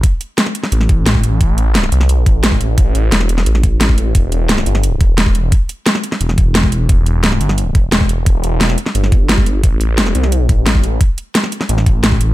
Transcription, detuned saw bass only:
X:1
M:4/4
L:1/8
Q:1/4=175
K:Em
V:1 name="Detuned saw bass" clef=bass
z4 A,,, A,,,3 | A,,,3 C,,2 A,,,3 | A,,,2 E,,,2 A,,,2 A,,, A,,, | E,,,3 G,,,2 E,,,3 |
z4 E,,, E,,,3 | E,,,3 G,,,2 E,,,3 | E,,,3 z G,,,4 | A,,,3 C,,2 A,,,3 |
z4 A,,, A,,,3 |]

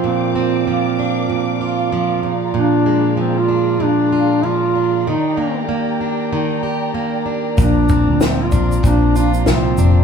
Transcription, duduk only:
X:1
M:4/4
L:1/16
Q:"Swing 16ths" 1/4=96
K:Bb
V:1 name="Duduk"
C4 z12 | D4 C F3 D4 F4 | E4 z12 | D4 C F3 D2 D2 C4 |]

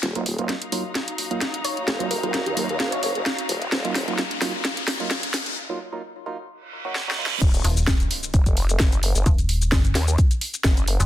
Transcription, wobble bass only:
X:1
M:4/4
L:1/16
Q:"Swing 16ths" 1/4=130
K:Ebm
V:1 name="Wobble bass" clef=bass
E,,,4 z12 | F,,,2 E,,,3 E,,3 G,,,3 G,,, z2 E,,,2 | E,,,4 z12 | z16 |
E,,,2 z6 E,,, F,,,3 G,,,3 G,,, | z6 E,,2 z4 G,,,3 z |]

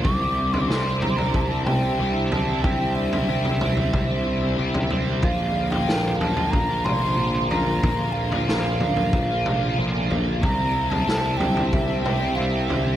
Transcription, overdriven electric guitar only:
X:1
M:4/4
L:1/16
Q:1/4=92
K:Cmix
V:1 name="Overdriven electric guitar"
[C,G,CE] [G,CE]2 [G,CE] [C,G,CE]2 [C,G,CE] [G,CE]2 [G,CE] [C,G,CE] [G,CE] [C,G,CE]2 [C,G,CE] [G,CE] | [C,G,CE] [G,CE]2 [G,CE] [C,G,CE]2 [C,G,CE] [G,CE]2 [G,CE] [C,G,CE] [G,CE] [C,G,CE]2 [C,G,CE] [G,CE] | [B,,D,F,B,F] [F,B,F]2 [F,B,F] [B,,D,F,B,F]2 [D,F,B,F] [F,B,F]2 [F,B,F] [D,F,B,F] [F,B,F] [B,,D,F,B,F]2 [D,F,B,F] [F,B,F] | [B,,D,F,B,F] [F,B,F]2 [F,B,F] [B,,D,F,B,F]2 [D,F,B,F] [F,B,F]2 [F,B,F] [D,F,B,F] [F,B,F] [B,,D,F,B,F]2 [D,F,B,F] [F,B,F] |
[C,G,CE] [G,CE]2 [G,CE] [C,G,CE]2 [C,G,CE] [G,CE]2 [G,CE] [C,G,CE] [G,CE] [C,G,CE]2 [C,G,CE] [G,CE] |]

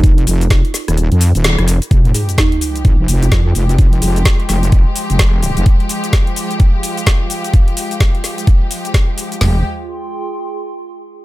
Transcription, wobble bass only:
X:1
M:4/4
L:1/16
Q:"Swing 16ths" 1/4=128
K:Fm
V:1 name="Wobble bass" clef=bass
F,,,2 F,,,2 F,,, z2 E,,,2 F,,2 E,,,2 F,,,2 z | F,,,2 z6 A,,, F,,, F,,,2 F,,2 F,,,2- | F,,,2 F,,,2 z2 F,,,3 z2 F,,,4 F,,, | z16 |
z16 | F,,,2 z12 z2 |]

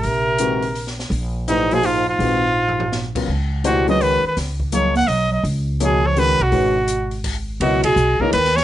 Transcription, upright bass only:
X:1
M:3/4
L:1/8
Q:"Swing" 1/4=167
K:Dbmix
V:1 name="Upright bass" clef=bass
B,,,6 | B,,,6 | B,,,6 | D,,4- D,, z |
D,,4 C,,2 | D,,4- D,, C,, | A,,,6 | [K:C#dor] _D,,2 _C,, z _E,,2 |]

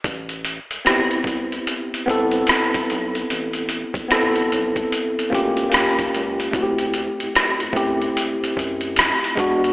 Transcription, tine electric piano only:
X:1
M:4/4
L:1/8
Q:"Swing 16ths" 1/4=74
K:Ador
V:1 name="Tine electric piano"
z2 [B,CEG]3 [B,CEA]3 | z2 [B,CEA]3 [_B,^C=FG] [^A,C^EG] z | [A,CEFG] z2 [A,CEG] z3 [^G,B,DF] |]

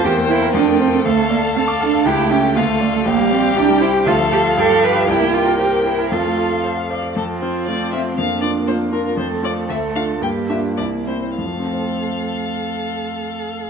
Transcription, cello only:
X:1
M:2/4
L:1/16
Q:1/4=118
K:F
V:1 name="Cello"
G2 E2 D2 C C | A,2 B,2 C2 D2 | E2 ^C2 B,2 A, A, | B,2 C2 D2 E2 |
F2 G2 A2 =B2 | E2 F2 G2 E2 | F4 z4 | F8 |
D4 F4 | A4 A4 | G4 E2 z2 | A,8- |
A,8 |]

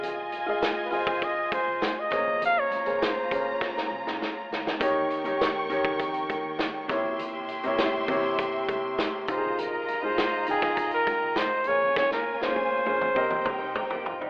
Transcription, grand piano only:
X:1
M:4/4
L:1/16
Q:1/4=100
K:Fm
V:1 name="Grand piano"
[FAe]2 z [FAe]2 z [FAe]6- [FAe] z [B,Acd]2- | [B,Acd]2 z [B,Acd]2 z [B,DAc]6- [B,DAc] z3 | [E,EGd]2 z [E,EGd]2 z [E,EGd]6- [E,EGd] z [C,B,=Ed]2- | [C,B,=Ed]2 z [C,B,Ed]2 z [C,B,Ed]6- [C,B,Ed] z [_EFGA]2- |
[EFGA]2 z [EFA]2 z [EFg]6- [EFg] z [B,ABd]2- | [B,ABd]2 z [B,DAc]2 z [B,DAc]2 [CGBe]6- [CGBe] z |]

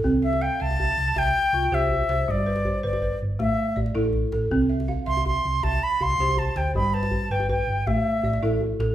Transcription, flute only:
X:1
M:12/8
L:1/8
Q:3/8=107
K:C
V:1 name="Flute"
z e g a3 g3 e3 | d3 d2 z e2 z4 | z3 c' c'2 a b c'2 a g | b a2 g g2 e4 z2 |]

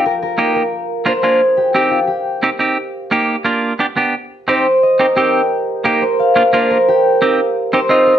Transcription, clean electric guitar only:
X:1
M:4/4
L:1/8
Q:1/4=176
K:Cm
V:1 name="Clean electric guitar"
z2 [B,EG] z3 [B,DF] [B,DF] | z2 [CEG] z3 [CEG] [CEG] | z2 [B,EG] z [B,DF]2 [=B,DG] [B,DG] | z2 [CEG] z2 [CEG] [CEG] z |
z2 [B,EG] z2 [B,DF] [B,DF] z | z2 [CEG] z2 [CEG] [CEF] z |]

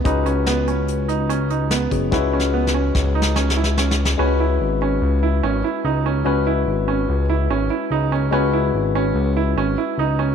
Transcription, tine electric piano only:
X:1
M:5/4
L:1/8
Q:1/4=145
K:C#m
V:1 name="Tine electric piano"
[G,CFB]8- [G,CFB] [G,CFG] | [G,CFB]8- [G,CFB]2 | [G,CFB]8- [G,CFB]2 | [G,CFB]8- [G,CFB]2 |
[G,CFB]8- [G,CFB]2 |]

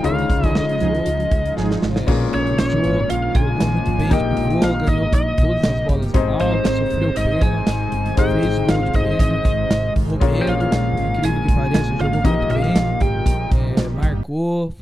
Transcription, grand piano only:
X:1
M:4/4
L:1/8
Q:"Swing 16ths" 1/4=118
K:Ab
V:1 name="Grand piano"
[EFAd]8 | [DFABd]8 | [B,EGBe]8 | [CEAce]8 |
[A,CEce]8 | [DFABd]8 | [B,EGBe]8 |]
V:2 name="Grand piano" clef=bass
D,3 z4 z | B,,3 z4 z | B,,3 z4 z | A,,3 z4 z |
A,,3 z4 z | B,,3 z4 z | B,,3 z4 z |]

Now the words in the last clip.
o Corinthians mandou no jogo. É, o Jô jogou muito bem de pivô, ganhou todas as bolas no alto, sofreu pênalti, fez o gol de pênalti. Romero, por incrível que pareça, jogou muito bem, é, marcou,